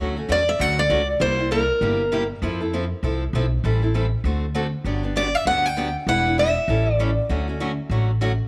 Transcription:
Already playing: D2
0.00 D3 F#3 A3 C#4 F#4
0.16 A3 C#4 F#4
0.29 E2 D3 F#3 A3 C#4 F#4 D5
0.49 E5
0.59 D2 D3 F#3 A3 C#4 F#4 F#5
0.79 D5
0.89 C#2 D3 F#3 A3 C#4 F#4
1.20 C2 C3 G3 A#3 E4 G4 C5
1.38 A#3 E4 G4
1.51 C3 G3 A#3 E4 G4 A#4
1.81 G1 C3 G3 A#3 E4 G4
2.12 C3 G3 A#3 E4 G4
2.42 F2 F3 C4 E4 A4
2.60 C4 E4 A4
2.73 F3 C4 E4 A4
3.03 C2 F3 C4 E4 A4
3.33 B1 F3 C4 E4 A4
3.64 A1 E3 G3 C4 E4 A4
3.82 C4 E4 A4
3.94 E3 G3 C4 E4 A4
4.24 D2 D3 A3 C4 F#4 A4
4.55 D3 A3 C4 F#4 A4
4.84 G1 D3 F#3 B3 D4 G4
5.03 B3 D4 G4
5.16 D3 F#3 B3 D4 G4 D5
5.35 E5
5.45 D2 D3 F#3 B3 D4 G4 F#5
5.66 G5
5.77 D3 F#3 B3 D4 G4
6.07 E1 E3 G3 D4 E4 B4 F#5
6.26 D4 E4 B4
6.38 E3 G3 D4 E4 B4 E5
6.68 A1 E3 G3 C#4 E4 A4
6.93 D5
6.99 E3 G3 C#4 E4 A4
7.29 D2 D3 F#3 A3 C#4 F#4
7.48 A3 C#4 F#4
7.60 D3 F#3 A3 C#4 F#4
7.89 A1 D3 F#3 A3 C#4 F#4
8.21 D3 F#3 A3 C#4 F#4

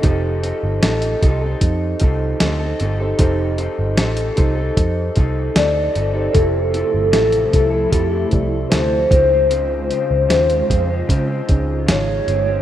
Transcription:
0.02 F1 F3 C4 D#4 G4 A4 C5, kick, closed hi-hat
0.42 F3 C4 D#4 A4, closed hi-hat
0.63 G1
0.81 A1 F3 C4 D#4 A4, snare, closed hi-hat
1.02 closed hi-hat
1.21 C2 F3 C4 D#4 G4 A4 D#5, kick, closed hi-hat
1.41 C4 D#4 A4
1.61 F2, kick, closed hi-hat
2.00 C2 F3 C4 D#4, kick, closed hi-hat
2.04 A4
2.40 D2 F3 C4 D#4 A4, snare, closed hi-hat
2.59 C4 D#4 A4
2.79 G1 F3 C4 D#4 A4, closed hi-hat
2.99 D#4 G4 A4 C5
3.03 C4
3.18 F1 F3 C4 D#4 G4 A4 C5, kick, closed hi-hat
3.57 F3 C4 D#4 A4, closed hi-hat
3.79 G1
3.96 A1 F3 C4 D#4 A4, snare, closed hi-hat
4.17 closed hi-hat
4.36 C2 F3 C4 D#4 G4 A4 C5, kick, closed hi-hat
4.55 D#4 A4
4.59 C4
4.77 F2, kick, closed hi-hat
5.15 C2 F3 C4 D#4 A4, kick, closed hi-hat
5.55 D2 F3 C4 D#4 A4 D5, snare, closed hi-hat
5.74 D#4 A4
5.78 C4
5.93 G1 F3 C4 D#4 A4, closed hi-hat
6.13 D#4 G4 A4 C5
6.18 C4
6.32 F1 C3 F3 A3 C4 E4 G4 A4, kick, closed hi-hat
6.37 C5
6.71 F3 C4 E4, closed hi-hat
6.76 A4
6.94 G1
7.12 A1 F3 C4 E4 A4, snare, closed hi-hat
7.32 closed hi-hat
7.51 C2 F3 C4 E4, kick, closed hi-hat
7.55 A4
7.70 C4 E4 A4
7.89 F2 F3 C4 E4 G4, kick, closed hi-hat
7.94 A4
8.10 C4 E4 A4
8.29 C2 E4 G4 A4, kick, closed hi-hat
8.34 D5
8.69 D2 F3 C4 E4 A4 C5, snare, closed hi-hat
9.09 C#2 C#3 F3 G#3 D#4 F4 G#4 C5, kick, closed hi-hat
9.13 C4
9.30 F3 G#3 C4
9.49 C#3 F3 G#3 C4, closed hi-hat
9.89 C#3 F3 G#3 C4, closed hi-hat
10.11 C#2
10.29 D#2 C#3 F3 G#3 C4, snare, closed hi-hat
10.50 closed hi-hat
10.68 F2 C#3 F3 G#3 C4, kick, closed hi-hat
10.88 G#3 C4
10.92 F3
11.07 C#3 F3 G#3, kick, closed hi-hat
11.12 C4
11.27 G#3 C4
11.31 F3
11.48 C#2 C#4 D#4 F4 G#4, kick, closed hi-hat
11.86 G#1 C#3 F3 G#3, snare, closed hi-hat
11.91 C#5
12.26 G1 C#3 F3 G#3, closed hi-hat
12.30 C4
12.45 G#3 C4
12.49 F3

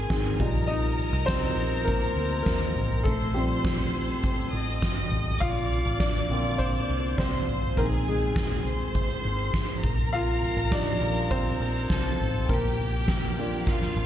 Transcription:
Already playing: D#3 G#3 A#3 C4 G#4 A#4 G#5
0.10 G#1 D#3 G#3 C4, kick, snare, ride, shaker
0.24 shaker
0.39 A#1 F3 G3 D#4 A#4 A#5, kick, floor tom, ride, shaker
0.55 floor tom, shaker
0.67 D#4 D#5, ride, shaker
0.84 shaker
0.99 floor tom, ride, shaker
1.13 C2, shaker
1.26 F3 G3 C4 D#4 C5, kick, snare, ride, shaker
1.42 shaker
1.56 A#1, ride, shaker
1.74 shaker
1.85 A#3 A#4, kick, ride, shaker
2.03 shaker
2.16 D2, ride
2.32 shaker
2.42 D#2 A#4, kick, snare, ride
2.47 A#3, shaker
2.61 shaker
2.75 A1, floor tom, ride, shaker
2.91 floor tom, shaker
3.04 A#1 A3 A4 C5 C6, kick, ride, shaker
3.21 shaker
3.34 F3 G3 A3 C4 G4, floor tom, ride, shaker
3.50 shaker
3.64 kick, snare, ride, shaker
3.80 shaker
3.95 ride, shaker
4.10 shaker
4.24 kick, ride, shaker
4.40 shaker
4.53 A1 D#5 D#6, ride
4.70 shaker
4.82 G1, kick, snare, ride, shaker
4.97 shaker
5.11 A1, floor tom, ride, shaker
5.27 floor tom, shaker
5.40 A#1 F4 D5 F5 D6, kick, ride, shaker
5.58 shaker
5.71 floor tom, ride, shaker
5.85 A1, shaker
6.00 D4 D5, kick, snare, ride, shaker
6.15 shaker
6.29 A#1 D3 A#3 C4, ride, shaker
6.45 shaker
6.58 C4 C5, kick, ride, shaker
6.75 shaker
6.89 C2, ride
7.05 shaker
7.18 C2 C4 C5 C6, kick, snare, ride, shaker
7.33 shaker
7.47 A1, floor tom, ride, shaker
7.63 floor tom, shaker
7.77 A#1 D#3 G#3 A#3 C4 G#4 A#4 G#5, kick, ride, shaker
7.92 shaker
8.07 G#3 G#4, floor tom, ride, shaker
8.21 shaker
8.35 kick, snare, ride, shaker
8.50 shaker
8.65 C5 C6, floor tom, ride, shaker
8.81 shaker
8.95 kick, ride, shaker
9.10 shaker
9.24 G#1, ride
9.40 shaker
9.54 G#1, kick, snare, ride, shaker
9.68 shaker
9.83 A#1 A#4 A#5, kick, floor tom, ride, shaker
9.99 floor tom, shaker
10.13 F4 F5, ride, shaker
10.29 shaker
10.43 floor tom, ride, shaker
10.57 A1, shaker
10.71 F3 G3 D4 D#4 D5, kick, snare, ride, shaker
10.86 shaker
11.01 A#1, ride, shaker
11.17 shaker
11.31 C4 C5, kick, ride, shaker
11.46 shaker
11.60 A#1, ride
11.77 shaker
11.90 C2 A4 A5, kick, snare, shaker
12.05 shaker
12.20 A1, floor tom, ride, shaker
12.35 floor tom, shaker
12.48 A#1 A#3 G4 A#4 G5, kick, ride, shaker
12.66 shaker
12.79 floor tom, ride, shaker
12.95 shaker
13.08 kick, snare, ride, shaker
13.24 shaker
13.37 F3 A#3 D4, ride, shaker
13.55 shaker
13.67 F4 F5, kick, snare, shaker
13.81 snare, shaker
13.96 A1

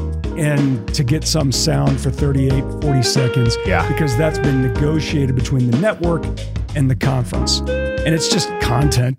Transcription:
Already playing: D#2
0.13 maracas
0.24 G#3 C#4 D#4 F4 G#4, kick, closed hi-hat, maracas
0.32 A#4
0.44 maracas
0.57 snare, closed hi-hat, maracas
0.75 high conga, maracas
0.88 kick, closed hi-hat, low conga, maracas
1.08 A#1, kick, maracas
1.22 closed hi-hat, maracas
1.41 kick, maracas
1.53 A#1 G#3 C#4 D#4 F4 G#4, closed hi-hat, low conga, maracas
1.73 high conga, maracas
1.86 C#2 G#3 F4, snare, closed hi-hat, high conga, maracas
2.04 C4 G#4, high conga, maracas
2.18 D#2 C#4 A#4, kick, closed hi-hat, low conga, maracas
2.37 F4 C#5, maracas
2.50 G#1 G#3 C4 D#4 G4 A#4, kick, closed hi-hat, maracas
2.71 maracas
2.82 kick, closed hi-hat, maracas
2.87 F4
3.02 G4, closed hi-hat, maracas
3.15 A#4, snare, closed hi-hat, maracas
3.35 high conga, maracas
3.46 kick, closed hi-hat, low conga, maracas
3.65 G1, kick, closed hi-hat, maracas
3.79 G#4, closed hi-hat, maracas
3.99 maracas
4.10 G#1, closed hi-hat, low conga, maracas
4.31 G4, high conga, maracas
4.44 A#1, snare, closed hi-hat, high conga, maracas
4.63 high conga, maracas
4.75 F1 G#3 C4 D#4 G4 A#4, kick, closed hi-hat, low conga, maracas
4.95 maracas
5.08 F1, closed hi-hat, maracas
5.28 maracas
5.39 kick, closed hi-hat, maracas
5.59 closed hi-hat, maracas
5.72 snare, closed hi-hat, maracas
5.92 high conga, maracas
6.04 G#3 C4 D#4 G4 A#4, kick, closed hi-hat, low conga, maracas
6.23 G#1, kick, closed hi-hat, maracas
6.37 closed hi-hat, maracas
6.56 kick, maracas
6.69 G1, closed hi-hat, low conga, maracas
6.89 high conga, maracas
7.01 F1, snare, closed hi-hat, high conga, maracas
7.21 high conga, maracas
7.34 C#2 G#3 C#4 D#4 E4 G4, kick, closed hi-hat, low conga, maracas
7.42 G#4
7.52 maracas
7.66 C5, closed hi-hat, maracas
7.86 maracas
7.98 kick, closed hi-hat, maracas
8.17 A#4, maracas
8.30 G#4, snare, closed hi-hat, maracas
8.49 high conga, maracas
8.62 G#3 C#4 D#4 E4 G#4, kick, closed hi-hat, low conga, maracas
8.82 C#2 G4, kick, closed hi-hat, maracas

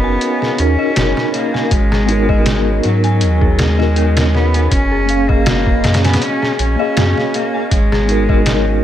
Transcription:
Already playing: F#1 B3 C#4 D#4 F#4 G#4 A#4 D#5
0.04 G#5
0.21 closed hi-hat
0.42 G#4, snare
0.56 D#2 C#4 D#4, closed hi-hat
0.60 F#4 A#4
0.79 D#5
0.96 F#1 F#4, snare, closed hi-hat
1.17 snare
1.34 A#3, closed hi-hat
1.54 G#5, snare
1.71 G#1 G#3, kick, closed hi-hat
1.92 G#4, snare
2.06 B3 D#4, closed hi-hat
2.10 F#4 A#4
2.29 D#5, kick
2.46 F#4, snare, closed hi-hat
2.83 G#2 F#3, closed hi-hat
3.04 G#5, closed hi-hat
3.21 D#2, closed hi-hat
3.41 G#4, kick
3.59 G#3, snare, closed hi-hat
3.76 B3 D#4 D#5, snare
3.80 F#4 A#4
3.96 F#4, closed hi-hat
4.17 snare, closed hi-hat
4.35 B3, snare
4.54 G#5, closed hi-hat
4.71 F#1 C#4, kick, closed hi-hat
4.92 G#4
5.06 A#3 C#4, closed hi-hat
5.10 G#4 F5
5.29 A#3 D#5, kick
5.46 F#4, snare, closed hi-hat
5.67 kick
5.84 F#2, snare, closed hi-hat
5.94 snare, closed hi-hat
6.04 B3 G#5, snare, closed hi-hat
6.13 snare, closed hi-hat
6.22 C#4, closed hi-hat
6.42 G#4, snare
6.59 A#1 C#4, closed hi-hat
6.76 A#3 C#4 D#5 F5
6.82 G#4
6.96 F#2 F#4, snare, closed hi-hat
7.18 snare
7.34 A#3, closed hi-hat
7.54 G#5
7.71 G#1 G#3, kick, closed hi-hat
7.92 G#4, snare
8.06 B3 D#4 F#4, closed hi-hat
8.12 A#4
8.29 D#5, kick
8.46 F#4, snare, closed hi-hat

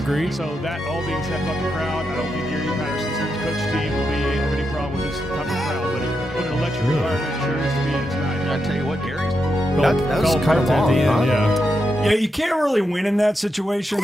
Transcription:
Already playing: C#2 C#3 F4 G#4 C#5
0.03 C#4 G#4 F5
0.21 C#2 F4 C#5
0.38 C#4 G#4 F5
0.56 F#2 F4 C#5
0.62 F#4
0.66 A#4
0.71 F#2 F#4 C#5 C#6 A#6
0.75 F#1 C#4 A#4 F#5
0.92 F#4 A#6
1.01 B5
1.08 F#2 F#3 A#3 F#4 C#5 A#5 A#6
1.27 F#4 G#5 A#6
1.45 F#4 A#6
1.61 F#2 F#3 A#3 F#4 C#5 F#5 A#6
1.71 B4
1.80 B3 F#4 B4 D#5 B6
1.97 F#4 B6
2.15 F#2 F#3 B3 D#4 F#4 B4 F5 B6
2.32 F#4 D#5 B6
2.49 F#4 B6
2.66 F#2 G#2 F#3 B3 D#4 F#4 B4 B6
2.71 D#4
2.76 G#4
2.80 B4 G#6
2.85 G#1 G#2 D#4 G#4 B5
3.19 G#2 D#3 G#3 D#4 B4 A#5
3.36 G#4 G#5 G#6
3.71 G#2 C#3 D#3 G#3 D#4 B4 F#5
3.76 C#4
3.85 G#3 F4 G#4 C#5
3.89 C#2 C#3 C#5 F5 G#6
4.24 G#2 F3 G#3 C#4 C#5
4.41 A#4
4.70 G#4
4.76 F#2 G#2 F3 G#3 C#4 F#4 C#5
4.81 A#3
4.86 F#4
4.91 F#3 F#4 A#4 C#5 C#6
4.95 F#1 F#2 A#4 F#6
5.12 F#3 F#4 A#4 C#5
5.21 B5
5.29 F#2 F#3 A#3 F#4 A#4 C#5 A#5
5.46 F#1 F#2 F#3 F#4 A#4 C#5 G#5
5.64 F#3 F#4 A#4 C#5
5.81 F#2 B2 F#3 A#3 F#4 A#4 C#5 F#5
5.87 D#4
5.91 F#4
5.96 B2 F#3 D#4 B4
6.00 B1 F#4 B4
6.17 F#3 D#4 F#4 B4
6.34 F#2 F#3 B3 D#4 F#4 B4 F5
6.52 B1 B2 F#3 D#4 F#4 B4 D#5
6.69 F#3 D#4 F#4 B4
6.87 F#2 C#3 F#3 B3 D#4 F#4 B4
6.92 C#4
6.96 F#4
7.01 C#2 C#3 A#4
7.05 A#3 C#4 F#4 A#4 A#5 F#6
7.33 G#5
7.39 C#3 F#3 A#3 F#4 C#5 F#5
7.44 C#4
7.49 G#4
7.53 B3 C#4 B4
7.58 G#4 B4 C#5 F5 G#6
7.93 F#2 C#3 G#3 B3 C#4 C#5 G#5
8.03 F#4
8.07 F#1 F#2 A#3 C#4 F#4 A#4 C#5 F#5 F#6
8.46 C#3 F#3 A#3 C#4 C#5
9.00 C#3 F#3 A#3 C#4 C#5
9.17 F#1 F#2 A#3 C#4 F#4 A#4 C#5 F#5 C#6
9.35 C#3 C#4 A#4 A#5
9.42 D#4 B4 B5
9.53 A#3 C#4 F#4 A#4 A#5 C#6
9.70 B3 C#4 F#4 G#4 A#4 G#5 A#5
9.88 A#3 F#4 C#6
10.06 A#3 C#4 F#4 A#4 F#5 A#5
10.22 F#2 B2 D#4 F#4 D#5 D#6
10.41 F#3 B3 D#4 B5
10.58 G#3 B3 D#4 F4 F#4 F5 D#6
10.74 F#2 F#3 B3 D#4 D#5 B5
10.93 D#4 F#4 D#5 D#6
11.10 B3 D#4 B5
11.27 G#1 G#2 G#3 D#4 B4 D#5 B5
11.45 D#3 B3 G#4 G#5
11.61 G#3 C#4 D#4 A#4 A#5 B5
11.79 G#2 G#3 B3 G#4 B4 D#5 G#5
11.97 G#3 D#4 D#5 B5

